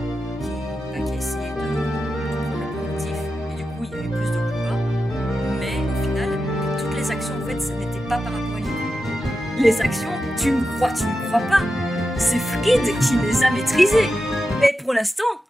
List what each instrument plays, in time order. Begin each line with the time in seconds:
Already playing: double bass section A#1, cello section A#2, harp A#2 F3 D4, french horn section D4
0.00 viola section A#3 D4, harp A#3, clarinet F4, violin section D5 F5
0.20 viola section A#3 D4, harp D4, violin section D5 F5
0.38 double bass section C2, cello section C3, harp C3, viola section G3 G4, clarinet D#4, french horn section D#4, violin section D#5 G5
0.59 viola section G3 G4, harp C4, violin section D#5 G5
0.78 viola section G3 G4, harp G3, violin section D#5 G5
0.97 double bass section C2, cello section C3, viola section G3 G4, french horn section C4, clarinet D#4, harp D#4, violin section D#5 G5
1.17 viola section G3 G4, clarinet G4, harp G4, violin section D#5 G5
1.36 viola section G3 G4, harp D#4, violin section D#5 G5
1.56 double bass section D2, harp D3, cello section D3, viola section G3 G4, french horn section A#3, clarinet G4, violin section D5 G5
1.75 harp G3, clarinet A4, violin section A5
1.95 harp D4
2.14 viola section G3 G4, french horn section A#3, harp G4, clarinet A#4, violin section D5 G5 A#5
2.35 harp D4
2.54 clarinet F4, harp G4, violin section F5
2.73 double bass section D#2, harp D#3, cello section D#3, french horn section G3, viola section A#3 G4, clarinet G4, violin section D#5 G5
2.94 harp G3
3.13 harp A#3
3.32 french horn section C4, harp G4
3.53 harp A#3, french horn section A#3
3.71 french horn section G3, harp G4
3.92 double bass section A#1, harp A#2, cello section A#2, french horn section D4, clarinet A#4, violin section A#5
4.11 harp F3, viola section D4 F4, clarinet C5, violin section D5 C6
4.31 harp A#3
4.50 double bass section A#1, cello section A#2, french horn section A#3, harp D4, clarinet D5, violin section D6
4.71 viola section D4 F4, harp F4, clarinet G4, violin section D5 G5
4.91 harp D4
5.10 double bass section C2, harp C3, cello section C3, french horn section G3, viola section C4 D#4, clarinet A4, violin section D#5 G5 A5
5.29 harp G3, viola section C4 D#4, clarinet A#4, violin section D#5 G5 A#5
5.49 harp C4
5.68 double bass section C2, cello section C3, french horn section G3, clarinet D#4, harp D#4, violin section D#5
5.88 viola section C4 D#4, clarinet G4, harp G4, violin section D#5 G5
6.08 harp D#4
6.26 double bass section D2, cello section D3, harp D3, clarinet G4, violin section G5
6.46 harp A#3, viola section A#3 G4, clarinet A4, violin section D5 G5 A5
6.67 harp D4
6.84 double bass section D2, cello section D3, harp G4, clarinet A#4, violin section A#5
7.06 viola section A#3 G4, clarinet A4, violin section D5 G5 A5, harp D5
7.27 harp G4
7.45 double bass section A#1, cello section A#2, harp A#2, viola section A#3 D4, french horn section D4, clarinet A#4, violin section D5 F5 A#5
7.65 harp F3, viola section A#3 D4, violin section D5 F5
7.86 harp A#3
8.05 double bass section A#1, cello section A#2 D4, harp D4, oboe D5, violin section D6
8.25 viola section A#3 D4, harp F4, violin section D5 F5
8.45 harp D4
8.64 double bass section G#1, harp G#2, viola section D#3 C4, cello section C4, violin section D#4 G#4 C6, clarinet D#4, oboe C5, flute C7, concert bass drum, snare, crash
8.85 harp D#3
9.03 double bass section G#1, viola section D#3, cello section A#3, french horn section C4 D#4, harp D#4, oboe A#4, violin section A#5, snare
9.22 double bass section G#1, viola section D#3 C4, cello section G#3, clarinet D#4, oboe G#4, harp G#4, violin section G#5, flute C7, concert bass drum, snare
9.43 double bass section G#1, viola section D#3 G#3, harp C5
9.62 double bass section G#1, viola section D#3, french horn section C4 D#4, harp G#4, snare
9.81 double bass section D#2, viola section D#3 A#3, harp D#3, cello section G3, clarinet D#4, oboe G4, violin section A#4 G5, flute A#6, concert bass drum, snare
10.03 harp A#3
10.20 double bass section D#2, viola section D#3, french horn section A#3 D#4, harp A#4, snare
10.41 double bass section D#2, viola section D#3 A#3, cello section A#3, clarinet D#4, harp D#4, oboe A#4, violin section A#5, flute A#6, concert bass drum, snare
10.60 double bass section D#2, viola section D#3 G3, harp D#5
10.80 double bass section D#2, viola section D#3, french horn section A#3 D#4, harp A#4
10.99 double bass section F2, viola section F3 A3, harp F3, cello section A3, clarinet C4, violin section C4 F4 A5, oboe A4, flute A6, concert bass drum, snare
11.20 harp A3
11.37 double bass section F2, viola section C3 F3, cello section G3, french horn section A3 C4, harp F4, oboe G4, violin section G5, snare
11.57 double bass section F2, cello section F3, viola section F3 A3, clarinet C4, oboe F4, harp A4, violin section F5, flute A6, concert bass drum, snare
11.77 double bass section F2, viola section F3, harp C5
11.95 double bass section F2, viola section F3, french horn section A3 C4, harp A4, snare
11.99 viola section C3
12.16 double bass section A#1, harp A#2, cello section F3, viola section F3 A#3, violin section D4 F5, clarinet D4, oboe F4, flute A#6, concert bass drum, snare
12.36 harp F3
12.54 double bass section A#1, viola section D3 F3, french horn section A#3 D4, harp D4, snare
12.74 double bass section A#1, viola section F3 A#3, clarinet D4, cello section D4, harp F4, oboe D5, violin section D6, flute A#6, concert bass drum, snare
12.93 double bass section A#1, viola section F3, cello section A#3, oboe A#4, violin section A#5
13.13 double bass section A#1, viola section D3 F3, french horn section A#3 D4, harp F4
13.32 double bass section G#1, harp G#2, viola section G#3 C4, cello section C4, violin section D#4 G#4 C6, oboe C5, concert bass drum, snare, crash
13.53 harp D#3
13.72 double bass section G#1, viola section D#3 G#3, french horn section G#3 D#4, harp D#4, clarinet D#4, flute G#6, snare
13.91 double bass section G#1, viola section G#3 C4, cello section D4, harp G#4, oboe D5, violin section D6, concert bass drum, snare
14.10 double bass section G#1, viola section G#3, cello section D#4, harp C5, oboe D#5, violin section D#6
14.30 double bass section G#1, viola section D#3 G#3, french horn section G#3 D#4, clarinet D#4, harp G#4, flute G#6, snare
14.49 double bass section D#2, harp D#3, viola section G3, cello section C4, violin section A#4 C6, oboe C5, concert bass drum, snare